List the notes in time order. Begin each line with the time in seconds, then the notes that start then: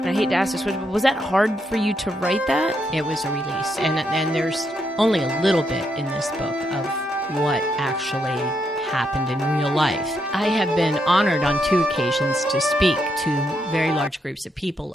Already playing: C4
0.03 C3 G3
0.15 C3 G3
0.42 C3 G3
0.55 C3 G3
0.68 C3 G3
0.95 C3 G3
1.07 C3 G3
1.20 C3 G3
1.45 C3 G3
1.58 C3 G3
1.72 C3 G3
1.97 C3 G3
2.10 C3 G3
2.22 C3 G3 C5 C6
2.47 C3 G3 C6
2.61 C3 G3
2.72 C3 G3 A5
2.77 A4
2.98 C3 G3 A5
3.11 C3 G3
3.24 C3 G3 G4 G5
3.49 C3 G3
3.62 C3 G3
3.75 C3 G3 G4 G5
4.01 C3 G3 G4 G5
4.13 C3 G3
4.26 C3 G3 E4 E5
4.52 C3 G3
4.65 C3 G3
4.73 C3 G4
4.78 G3 E4 E5
5.02 C3 G3
5.16 C3 G3
5.29 C3 G3
5.55 C3 G3
5.68 C3 G3
5.81 C3 G3
6.05 C3 G3 D4 D5
6.19 C3 G3
6.29 C3 G5
6.33 G3 E4 E5
6.58 C3 G3
6.71 C3 G3
6.84 C3 G3 G4 G5
7.09 C3 G3 G5
7.22 C3 G3
7.33 C3 G3 A4 A5
7.61 C3 G3
7.73 C3 G3
7.85 C3 G3 G4 G5
8.11 C3 G3
8.24 C3 G3
8.35 C3 A4 A5
8.39 G3
8.63 C3 G3
8.76 C3 G3
8.86 C3 G4 G5
8.91 G3
9.13 C3 G3
9.26 C3 G3
9.38 C3 G3 G4 G5
9.65 C3 G3
9.76 C3 G3 E4 E5
9.91 C3 G3
10.16 C3 G3 G4 G5
10.29 C3 G3
10.41 G3 D4 A4 A5
10.66 G3 D4 A4 A5
10.80 G3 D4
10.92 G3 D4 C5 C6
11.18 G3 D4
11.31 G3 D4
11.43 G3 D4 D5 D6
11.69 G3 D4
11.80 G3 D4
11.94 G3 D4 C5 C6
12.19 G3 D4 C6
12.32 G3 D4
12.44 G3 D4 D5 D6
12.70 G3 D4 C6
12.83 G3 D4
12.96 G3 D4 A4 A5
13.22 G3 D4
13.34 G3 D4
13.47 G3 D4 A4 A5
13.56 C6
13.62 A5
13.72 G3 D4
13.85 G3 D4 G4 G5
13.99 G3 D4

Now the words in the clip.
And I hate to ask this question, but was that hard for you to write that? It was a release, and and there's only a little bit in this book of what actually happened in real life. I have been honored on two occasions to speak to very large groups of people